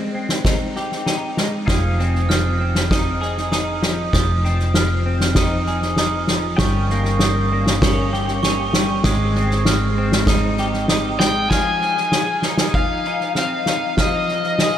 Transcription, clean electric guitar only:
0.00 1.37 G#3 soft
0.00 0.14 C4 soft
0.15 1.99 C4 soft
0.46 1.06 D#4 soft
0.76 1.69 G4 soft
1.07 1.72 D#4 soft
1.38 1.69 G#3 soft
1.69 2.29 F3 soft
1.99 2.59 C4 soft
2.30 3.81 F3 soft
2.61 4.14 C4 soft
2.92 3.51 D#4 medium
3.21 4.75 G#4 soft
3.52 5.06 D#4 soft
3.83 4.13 F3 soft
4.14 4.74 F3 soft
4.44 5.05 C4 soft
4.75 6.29 F3 soft
5.06 6.60 C4 soft
5.37 5.97 D#4 medium
5.68 6.60 G#4 soft
5.98 6.60 D#4 soft
6.30 6.60 F3 soft
6.61 7.21 G3 medium
6.91 7.51 A#3 medium
7.22 8.74 G3 soft
7.52 9.06 A#3 medium
7.83 8.43 C#4 medium
8.13 9.05 G4 medium
8.45 9.06 C#4 soft
8.76 9.05 G3 soft
9.06 9.66 G#3 medium
9.37 9.97 C4 medium
9.67 11.19 G#3 medium
9.98 11.52 C4 medium
10.29 10.88 D#4 medium
10.59 11.52 G4 medium
10.90 11.51 D#4 soft
11.20 11.51 G#3 soft
11.51 12.75 F3 soft
12.13 13.67 G#4 soft
12.44 13.06 D#4 soft
12.76 13.97 F3 soft
13.07 13.66 D#4 soft
13.37 14.78 C4 soft
13.67 14.78 D#4 soft
13.99 14.78 F3 medium
14.61 14.78 G#4 soft

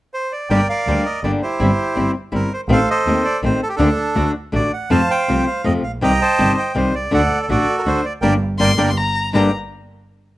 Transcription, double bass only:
0.50 0.66 G1 medium
0.87 1.02 D2 medium
1.23 1.39 G1 medium
1.60 1.76 G1 medium
1.97 2.12 G1 medium
2.33 2.48 G1 medium
2.68 2.84 A1 medium
3.05 3.21 D#2 medium
3.43 3.58 A1 medium
3.79 3.95 D2 medium
4.16 4.32 D2 medium
4.54 4.69 A1 medium
4.91 5.07 F2 medium
5.29 5.45 C2 medium
5.66 5.81 F2 medium
5.84 6.03 A#1 soft
6.03 6.18 C2 medium
6.40 6.55 G1 medium
6.76 6.91 C2 medium
6.94 7.11 C2 soft
7.12 7.27 D2 medium
7.49 7.65 A1 medium
7.86 8.01 D2 medium
8.22 8.36 G1 medium
8.59 8.73 G1 medium
8.77 8.92 G1 medium
9.34 9.50 G1 soft

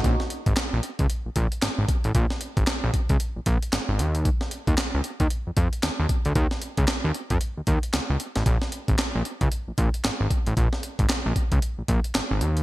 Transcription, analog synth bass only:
0.04 0.16 A#1 loud
0.47 0.54 G#1 medium
0.73 0.81 A#1 loud
0.99 1.07 C#2 medium
1.26 1.30 A#1 soft
1.36 1.47 A#1 medium
1.63 1.69 G#1 soft
1.78 1.86 G#1 medium
2.05 2.12 A1 medium
2.15 2.26 A#1 loud
2.57 2.65 G#1 medium
2.84 2.91 A#1 loud
3.10 3.17 C#2 medium
3.36 3.40 A#1 soft
3.47 3.58 A#1 loud
3.73 3.79 G#1 soft
3.89 4.01 G#1 medium
3.99 4.30 D#2 loud
4.68 4.75 D#2 loud
4.94 5.02 C#2 medium
5.20 5.28 D#2 medium
5.47 5.51 F2 medium
5.57 5.68 F2 loud
5.84 5.90 D#2 soft
6.00 6.07 D#2 medium
6.26 6.33 D2 medium
6.36 6.47 D#2 loud
6.78 6.85 C#2 medium
7.04 7.12 D#2 loud
7.31 7.38 F2 medium
7.57 7.61 D#2 soft
7.67 7.79 D#2 medium
7.94 8.00 C#2 soft
8.10 8.17 C#2 loud
8.36 8.44 A1 medium
8.46 8.58 A#1 loud
8.89 8.96 G#1 loud
9.15 9.23 A#1 medium
9.41 9.49 C#2 medium
9.68 9.72 A#1 soft
9.78 9.89 A#1 medium
10.05 10.11 G#1 soft
10.21 10.28 G#1 medium
10.47 10.54 A1 medium
10.57 10.68 A#1 loud
10.99 11.07 G#1 medium
11.26 11.33 A#1 loud
11.52 11.59 C#2 medium
11.78 11.83 A#1 medium
11.89 12.00 A#1 loud
12.15 12.21 G#1 soft
12.31 12.43 G#1 loud
12.41 12.62 D#2 loud

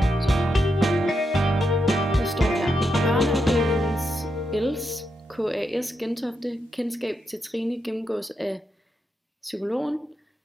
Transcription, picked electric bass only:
0.02 0.24 A#1 medium
0.28 0.51 F1 medium
0.55 1.00 G1 loud
1.34 2.63 G1 loud
2.67 2.90 F1 medium
2.94 3.16 G1 loud
3.20 3.43 D2 medium
3.46 8.41 D#2 loud

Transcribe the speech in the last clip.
som barn. Der står her, børneafdelingens ELS, KAS Gentofte, kendskab til Trine gennemgås af psykologen,